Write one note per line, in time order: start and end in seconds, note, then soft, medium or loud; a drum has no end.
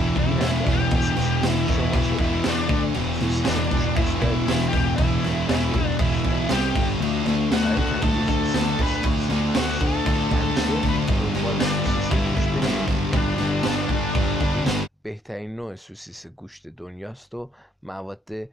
0.00 0.11 E1 loud
0.00 0.14 E2 loud
0.00 0.16 B2 loud
0.00 0.16 E3 loud
0.00 0.16 E4 loud
0.16 0.36 E1 medium
0.16 0.39 E2 loud
0.16 0.41 B2 medium
0.16 0.42 E3 loud
0.16 0.70 E4 loud
0.16 kick medium
0.16 crash medium
0.39 0.60 E1 loud
0.39 0.65 E2 loud
0.39 0.66 B2 loud
0.39 0.67 E3 loud
0.39 snare loud
0.39 crash medium
0.66 0.87 E1 medium
0.66 0.90 E2 medium
0.66 0.91 B2 medium
0.66 0.92 E3 loud
0.66 kick medium
0.66 snare soft
0.66 crash medium
0.71 0.93 G4 loud
0.91 1.12 E1 medium
0.91 1.15 E2 medium
0.91 1.15 B2 loud
0.91 1.17 E3 loud
0.91 kick loud
0.91 crash medium
0.95 1.46 G4 loud
1.16 1.38 E1 medium
1.16 1.40 E2 medium
1.16 1.41 B2 medium
1.16 1.42 E3 medium
1.16 snare soft
1.16 crash medium
1.42 1.63 E1 loud
1.42 1.66 E2 medium
1.42 1.67 B2 medium
1.42 1.68 E3 loud
1.42 snare loud
1.42 crash loud
1.48 1.95 E4 loud
1.67 1.88 E1 medium
1.67 1.93 E2 medium
1.67 1.93 B2 medium
1.67 1.94 E3 loud
1.67 kick medium
1.67 crash medium
1.93 2.14 E1 loud
1.93 2.18 E2 medium
1.93 2.19 B2 loud
1.93 2.20 E3 loud
1.93 2.18 E4 loud
1.93 kick loud
1.93 crash loud
2.18 2.39 E1 medium
2.18 2.43 E2 loud
2.18 2.45 B2 medium
2.18 2.46 E3 medium
2.18 2.46 E4 medium
2.18 kick medium
2.18 crash medium
2.44 2.68 E2 loud
2.44 2.65 E2 loud
2.44 2.69 B2 loud
2.44 2.69 E3 loud
2.44 snare loud
2.44 crash medium
2.48 2.82 D4 medium
2.69 2.89 D2 medium
2.69 2.93 D3 loud
2.69 2.94 A3 loud
2.69 2.94 D4 loud
2.69 kick loud
2.69 crash medium
2.94 3.16 E1 loud
2.94 3.20 E2 medium
2.94 3.20 B2 loud
2.94 3.22 E3 loud
2.94 crash medium
3.20 3.41 E1 medium
3.20 3.46 E2 medium
3.20 3.47 B2 medium
3.20 3.48 E3 loud
3.20 snare soft
3.20 crash medium
3.44 3.66 E1 loud
3.44 3.70 E2 loud
3.44 3.71 B2 loud
3.44 3.97 D4 medium
3.44 snare loud
3.44 crash medium
3.49 3.72 E3 loud
3.71 3.91 E1 medium
3.71 3.95 E2 medium
3.71 3.96 B2 loud
3.71 3.97 E3 loud
3.71 kick medium
3.71 crash medium
3.96 4.16 E1 loud
3.96 4.21 E2 loud
3.96 4.22 B2 medium
3.96 4.23 E3 loud
3.96 4.19 E4 loud
3.96 kick loud
3.96 crash medium
4.20 4.42 E1 medium
4.20 4.46 E2 medium
4.20 4.48 B2 loud
4.20 4.48 E3 loud
4.20 4.68 E4 loud
4.20 kick medium
4.20 crash medium
4.47 4.67 E1 loud
4.47 4.72 E2 medium
4.47 4.74 B2 loud
4.47 4.74 E3 loud
4.47 snare loud
4.47 crash medium
4.69 4.94 G4 medium
4.73 4.93 E1 medium
4.73 4.97 E2 medium
4.73 4.98 B2 medium
4.73 4.98 E3 loud
4.73 kick loud
4.73 snare soft
4.73 crash medium
4.96 5.18 E1 loud
4.96 5.23 E2 loud
4.96 5.24 B2 loud
4.96 5.25 E3 loud
4.96 5.44 E4 loud
4.96 kick loud
4.96 crash medium
5.23 5.43 E1 medium
5.23 5.47 E2 medium
5.23 5.48 B2 medium
5.23 5.49 E3 loud
5.23 snare soft
5.23 crash medium
5.49 5.69 E1 loud
5.49 5.73 E2 medium
5.49 5.74 B2 medium
5.49 5.74 E3 medium
5.49 5.96 E4 medium
5.49 snare loud
5.49 crash medium
5.74 5.94 E1 medium
5.74 5.97 E2 medium
5.74 5.98 B2 medium
5.74 5.99 E3 loud
5.74 kick medium
5.74 crash medium
5.99 6.19 E1 medium
5.99 6.23 E2 loud
5.99 6.23 B2 loud
5.99 6.24 E3 loud
5.99 6.52 E4 loud
5.99 kick loud
5.99 crash medium
6.24 6.45 B1 medium
6.24 6.48 E2 medium
6.24 6.48 B2 medium
6.24 6.48 E3 loud
6.24 kick medium
6.24 crash medium
6.49 6.70 C2 medium
6.49 6.73 C3 medium
6.49 6.74 G3 loud
6.49 6.74 C4 loud
6.49 6.87 G4 medium
6.49 snare loud
6.49 crash medium
6.75 6.95 G1 loud
6.75 6.99 G2 loud
6.75 7.00 D3 medium
6.75 7.00 G3 loud
6.75 kick loud
6.75 crash loud
7.00 7.21 D2 loud
7.00 7.25 D3 loud
7.00 7.26 A3 loud
7.00 7.28 D4 loud
7.00 crash medium
7.25 7.45 D2 medium
7.25 7.51 D3 medium
7.25 7.52 A3 medium
7.25 7.53 D4 loud
7.25 snare soft
7.25 crash medium
7.51 7.71 D2 loud
7.51 7.79 D3 medium
7.51 7.79 A3 loud
7.51 7.80 D4 loud
7.51 7.76 F#4 medium
7.51 snare loud
7.51 crash medium
7.77 7.97 D2 medium
7.77 8.02 D3 loud
7.77 8.02 A3 medium
7.77 8.04 D4 loud
7.77 8.01 F#4 medium
7.77 kick medium
7.77 crash medium
8.02 8.23 D2 loud
8.02 8.28 D3 loud
8.02 8.29 A3 medium
8.02 8.30 D4 loud
8.02 8.28 A4 loud
8.02 kick loud
8.02 crash medium
8.28 8.48 D2 medium
8.28 8.53 D3 medium
8.28 8.54 A3 medium
8.28 8.56 D4 loud
8.28 8.81 A4 loud
8.28 kick medium
8.28 crash medium
8.54 8.74 D2 medium
8.54 8.79 D3 loud
8.54 8.81 A3 loud
8.54 8.81 D4 loud
8.54 snare loud
8.54 crash medium
8.79 8.99 D2 medium
8.79 9.04 D3 medium
8.79 9.05 A3 medium
8.79 9.06 D4 medium
8.79 9.05 B4 medium
8.79 kick medium
8.79 crash medium
9.03 9.24 D2 loud
9.03 9.28 D3 loud
9.03 9.29 A3 loud
9.03 9.31 D4 loud
9.03 kick loud
9.03 crash medium
9.29 9.49 D2 medium
9.29 9.54 D3 medium
9.29 9.55 A3 medium
9.29 9.55 D4 medium
9.29 snare soft
9.29 crash medium
9.55 9.75 D2 loud
9.55 9.79 D3 medium
9.55 9.79 A3 medium
9.55 9.82 D4 medium
9.55 snare loud
9.55 crash loud
9.59 9.83 F#4 medium
9.80 10.01 D2 medium
9.80 10.04 D3 loud
9.80 10.05 A3 loud
9.80 10.07 D4 loud
9.80 kick medium
9.80 crash medium
9.87 10.36 A4 loud
10.05 10.26 D2 medium
10.05 10.31 D3 loud
10.05 10.31 A3 loud
10.05 10.33 D4 loud
10.05 kick loud
10.05 crash loud
10.31 10.51 D2 loud
10.31 10.56 D3 medium
10.31 10.57 A3 loud
10.31 10.58 D4 loud
10.31 kick medium
10.31 crash medium
10.41 10.84 A4 loud
10.57 10.78 D2 loud
10.57 10.82 D3 medium
10.57 10.82 A3 loud
10.57 10.84 D4 loud
10.57 snare loud
10.57 crash medium
10.83 11.03 D2 medium
10.83 11.07 D3 medium
10.83 11.07 A3 medium
10.83 14.35 D4 medium
10.83 kick medium
10.83 snare soft
10.83 crash medium
10.89 10.95 B4 loud
11.07 11.29 G1 loud
11.07 11.33 G2 loud
11.07 11.33 D3 loud
11.07 11.34 G3 loud
11.07 kick loud
11.07 crash loud
11.34 11.55 G1 loud
11.34 11.59 G2 medium
11.34 11.59 D3 medium
11.34 11.60 G3 medium
11.34 snare soft
11.34 crash medium
11.59 11.81 G1 loud
11.59 11.86 G2 loud
11.59 11.86 D3 medium
11.59 11.87 G3 loud
11.59 12.12 D4 loud
11.59 snare loud
11.59 crash loud
11.86 12.06 G1 medium
11.86 12.09 G2 loud
11.86 12.10 D3 loud
11.86 12.12 G3 medium
11.86 kick medium
11.86 crash medium
12.10 12.31 G1 loud
12.10 12.35 G2 medium
12.10 12.37 D3 loud
12.10 12.38 G3 loud
12.10 12.34 E4 loud
12.10 kick loud
12.10 crash medium
12.35 12.56 G1 medium
12.35 12.60 G2 medium
12.35 12.61 D3 loud
12.35 12.63 G3 loud
12.35 12.83 E4 loud
12.35 kick medium
12.35 crash medium
12.62 12.82 G1 loud
12.62 12.85 G2 medium
12.62 12.87 D3 loud
12.62 12.88 G3 loud
12.62 snare loud
12.62 crash medium
12.87 13.07 G1 medium
12.87 13.10 G2 medium
12.87 13.12 D3 medium
12.87 13.12 G3 loud
12.87 kick medium
12.87 snare soft
12.87 crash medium
13.11 13.33 G1 loud
13.11 13.37 G2 loud
13.11 13.38 D3 loud
13.11 13.39 G3 loud
13.11 14.62 D4 loud
13.11 kick loud
13.11 crash medium
13.38 13.60 G1 medium
13.38 13.62 G2 medium
13.38 13.63 D3 medium
13.38 13.64 G3 loud
13.38 snare soft
13.38 crash medium
13.63 13.85 G1 loud
13.63 13.88 G2 medium
13.63 13.90 D3 medium
13.63 13.90 G3 medium
13.63 snare loud
13.63 crash medium
13.89 14.09 G1 medium
13.89 14.14 G2 loud
13.89 14.15 D3 loud
13.89 14.16 G3 loud
13.89 kick medium
13.89 crash medium
14.15 14.35 G1 medium
14.15 14.39 G2 loud
14.15 14.40 D3 loud
14.15 14.41 G3 loud
14.15 kick loud
14.15 crash medium
14.40 14.61 G1 medium
14.40 14.65 G2 medium
14.40 14.67 D3 loud
14.40 14.67 G3 medium
14.40 kick medium
14.40 crash medium
14.66 14.87 G1 loud
14.66 14.88 G2 loud
14.66 14.88 D3 medium
14.66 14.88 G3 loud
14.66 snare loud
14.66 crash medium